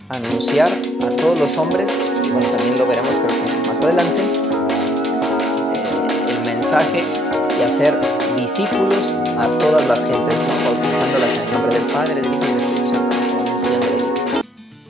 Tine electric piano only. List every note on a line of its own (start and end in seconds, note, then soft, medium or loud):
0.29 0.98 B3 medium
0.29 0.99 C#4 medium
0.29 1.00 F#4 medium
0.29 1.00 A#4 medium
1.00 1.69 B3 medium
1.00 1.69 C#4 medium
1.00 1.70 F#4 medium
1.00 1.70 B4 medium
1.70 2.39 B3 medium
1.70 2.39 C#4 medium
1.70 2.40 F#4 medium
1.70 2.40 A#4 medium
2.40 2.92 B3 medium
2.40 2.93 C#4 medium
2.40 2.93 F#4 medium
2.40 2.94 B4 medium
3.10 3.79 C#4 medium
3.10 3.80 E4 medium
3.10 3.80 G#4 medium
3.10 3.81 A#4 medium
3.80 4.49 C#4 medium
3.80 4.50 E4 medium
3.80 4.50 G#4 medium
3.80 4.51 C#5 medium
4.50 5.19 C#4 medium
4.50 5.20 E4 medium
4.50 5.21 G#4 medium
4.50 5.21 A#4 medium
5.21 5.28 C#4 medium
5.21 5.29 E4 medium
5.21 5.29 G#4 medium
5.21 5.30 A#4 medium
5.30 5.73 C#4 medium
5.30 5.73 E4 medium
5.30 5.74 G#4 medium
5.30 5.75 A#4 medium
5.91 6.60 C#4 medium
5.91 6.60 D#4 medium
5.91 6.61 F#4 medium
5.91 6.61 A#4 medium
6.61 7.30 C#4 medium
6.61 7.30 D#4 medium
6.61 7.31 F#4 medium
6.61 7.32 C#5 medium
7.31 8.00 C#4 medium
7.31 8.01 D#4 medium
7.31 8.01 F#4 medium
7.31 8.02 A#4 medium
8.02 8.37 C#4 medium
8.02 8.37 D#4 medium
8.02 8.37 F#4 medium
8.02 8.37 C#5 medium
8.71 9.40 B3 medium
8.71 9.41 D#4 medium
8.71 9.42 F#4 medium
8.71 9.42 G#4 medium
9.42 10.11 B3 medium
9.42 10.11 D#4 medium
9.42 10.12 F#4 medium
9.42 10.12 B4 medium
10.12 10.81 B3 medium
10.12 10.81 D#4 medium
10.12 10.82 F#4 medium
10.12 10.82 G#4 medium
10.83 10.90 B3 medium
10.83 10.91 D#4 medium
10.83 10.91 F#4 medium
10.83 10.91 G#4 medium
10.91 11.34 B3 medium
10.91 11.35 D#4 medium
10.91 11.36 F#4 medium
10.91 11.36 G#4 medium
11.52 12.21 B3 medium
11.52 12.22 C#4 medium
11.52 12.22 F#4 medium
11.52 12.23 A#4 medium
12.22 12.91 B3 medium
12.22 12.92 C#4 medium
12.22 12.92 F#4 medium
12.22 12.93 B4 medium
12.92 13.61 B3 medium
12.92 13.62 C#4 medium
12.92 13.63 F#4 medium
12.92 13.63 A#4 medium
13.63 14.15 B3 medium
13.63 14.16 C#4 medium
13.63 14.16 F#4 medium
13.63 14.17 B4 medium
14.33 14.41 C#4 medium
14.33 14.41 E4 medium
14.33 14.41 G#4 medium
14.33 14.41 A#4 medium